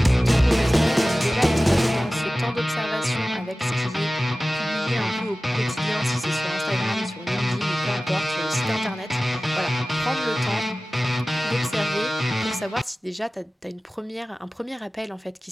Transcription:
0.05 0.71 B1 loud
0.05 0.16 B2 medium
0.05 kick loud
0.05 closed hi-hat loud
0.28 0.50 D#3 medium
0.28 snare soft
0.28 closed hi-hat medium
0.39 kick medium
0.51 0.61 B2 loud
0.51 snare loud
0.51 closed hi-hat medium
0.64 snare soft
0.74 0.84 D#2 medium
0.74 1.19 D#3 medium
0.74 snare loud
0.74 closed hi-hat medium
0.86 snare medium
0.97 snare loud
0.97 closed hi-hat medium
1.09 closed hi-hat soft
1.20 1.30 B2 loud
1.20 closed hi-hat medium
1.32 1.42 A2 loud
1.32 muted picked electric bass stroke soft
1.42 1.62 D#2 medium
1.42 1.49 A3 loud
1.42 snare loud
1.42 closed hi-hat medium
1.55 snare medium
1.66 1.76 F#1 loud
1.66 snare medium
1.66 closed hi-hat medium
1.72 snare medium
1.72 closed hi-hat medium
1.78 1.84 B2 medium
1.78 snare medium
1.78 closed hi-hat medium
1.83 snare medium
1.83 closed hi-hat medium
1.89 1.99 B2 medium
2.12 2.34 D#3 medium
2.35 2.45 B2 medium
2.58 3.02 D#3 medium
3.04 3.14 B2 medium
3.16 3.25 A2 medium
3.26 3.32 A3 medium
3.61 3.67 B2 medium
3.73 3.82 B2 medium
3.95 4.17 D#3 medium
4.18 4.28 B2 medium
4.41 4.86 D#3 medium
4.87 4.97 B2 medium
4.99 5.08 A2 medium
5.09 5.15 A3 medium
5.44 5.50 B2 medium
5.55 5.65 B2 medium
5.78 6.00 D#3 medium
6.01 6.11 B2 medium
6.24 6.69 D#3 medium
6.70 6.80 B2 medium
6.82 6.91 A2 medium
6.93 6.99 A3 medium
7.28 7.33 B2 medium
7.39 7.49 B2 medium
7.61 7.83 D#3 medium
7.84 7.94 B2 medium
8.07 8.52 D#3 medium
8.53 8.63 B2 medium
8.65 8.74 A2 medium
8.76 8.82 A3 medium
9.11 9.16 B2 medium
9.22 9.32 B2 medium
9.44 9.66 D#3 medium
9.67 9.77 B2 medium
9.90 10.35 D#3 medium
10.36 10.46 B2 loud
10.48 10.58 A2 medium
10.59 10.65 A3 medium
10.94 10.99 B2 medium
11.05 11.15 B2 medium
11.28 11.50 D#3 medium
11.51 11.61 B2 medium
11.74 12.18 D#3 medium
12.19 12.30 B2 medium
12.31 12.41 A2 medium
12.42 12.48 A3 loud
12.77 12.82 B2 medium

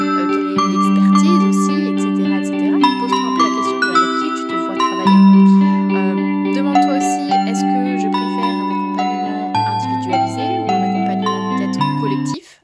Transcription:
0.00 0.56 G3 medium
0.00 1.12 D4 medium
0.00 0.29 G4 medium
0.00 0.60 E6 loud
0.29 0.84 G4 medium
0.56 4.06 G3 medium
0.56 1.14 D6 medium
0.84 1.40 G4 medium
1.13 1.68 D4 medium
1.13 2.22 D6 medium
1.40 1.97 G4 medium
1.69 2.24 D4 medium
1.97 2.53 G4 medium
2.25 2.87 D4 medium
2.53 3.08 G4 medium
2.81 5.05 C4 medium
2.81 3.11 B5 loud
3.09 3.65 G4 medium
3.09 3.40 C6 medium
3.37 3.92 E4 medium
3.37 3.82 D6 loud
3.65 4.21 G4 medium
3.82 3.95 F#6 loud
3.93 4.48 E4 medium
3.93 4.81 E6 loud
4.21 4.76 G4 medium
4.49 5.11 E4 medium
4.77 5.33 G4 medium
4.77 5.07 C6 medium
5.05 7.29 G3 medium
5.05 6.70 B5 medium
5.33 5.89 G4 medium
5.61 6.17 D4 medium
5.90 6.45 G4 medium
6.18 6.73 D4 medium
6.45 7.00 G4 medium
6.73 7.57 D4 medium
6.73 7.32 F#5 medium
7.01 7.85 G4 medium
7.29 9.57 G3 medium
7.29 8.17 G5 medium
7.57 8.40 D4 soft
7.86 8.69 F#4 medium
8.14 8.97 B4 soft
8.14 8.42 B5 medium
8.41 9.25 D4 soft
8.41 9.00 B5 medium
8.70 9.60 F#4 soft
8.98 9.60 B4 medium
8.98 9.56 F#5 medium
9.26 9.60 D4 medium
9.54 11.78 A2 medium
9.54 10.12 A5 medium
9.82 11.50 C4 soft
10.09 10.94 E4 medium
10.09 10.69 G5 medium
10.38 11.22 A4 medium
10.67 11.84 G3 medium
10.67 11.25 F#5 medium
10.95 11.84 E4 soft
11.22 12.34 A4 medium
11.22 11.82 C6 medium
11.51 12.07 C4 medium
11.78 12.34 D3 medium
11.78 12.34 B5 medium
12.07 12.34 C4 soft

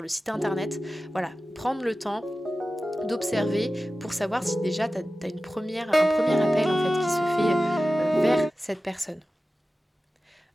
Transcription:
0.34 3.27 D#3 medium
0.34 3.28 C#4 medium
0.34 2.18 F4 medium
0.39 2.19 F#4 medium
0.39 2.20 G#4 medium
2.23 2.43 F4 soft
2.23 2.42 C#5 medium
2.45 2.58 F#4 soft
2.45 2.58 D#5 medium
2.60 2.80 A#4 soft
2.60 2.80 F#5 medium
2.83 2.96 G#4 soft
2.83 2.95 F5 medium
2.98 3.18 F#4 soft
2.98 3.17 D#5 soft
3.20 3.54 F4 soft
3.20 3.54 C#5 soft
3.32 4.43 A#2 medium
3.32 4.44 F3 medium
3.32 4.44 C#4 medium
3.32 4.44 D#4 medium
3.32 4.44 G#4 medium
3.32 3.42 B4 soft
3.43 4.48 C5 medium
4.41 6.24 E3 medium
4.41 6.23 F#3 medium
4.41 6.25 G#4 soft
4.47 6.26 A4 medium
4.47 6.27 B4 medium
5.93 6.67 D#4 medium
6.27 7.27 D#3 medium
6.27 7.27 A#3 medium
6.27 7.28 C#4 medium
6.27 7.28 F#4 medium
6.27 7.29 G#4 medium
6.27 7.28 F5 medium
6.66 7.05 F#4 medium
7.03 7.79 F4 medium
7.38 8.05 D#3 medium
7.38 8.06 F#3 medium
7.38 8.05 A#3 medium
7.38 8.06 C#4 soft
7.38 8.06 F4 soft
7.38 8.07 G#4 medium
7.78 8.50 D#4 medium
8.13 8.50 D#3 medium
8.13 8.50 A#3 medium
8.13 8.50 C#4 medium
8.13 8.50 F4 medium
8.13 8.50 F#4 medium
8.13 8.50 G#4 medium

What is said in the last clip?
le site internet. Voilà, prendre le temps d'observer pour savoir si déjà tu as, une première, un premier appel en fait qui se fait euh, vers cette personne.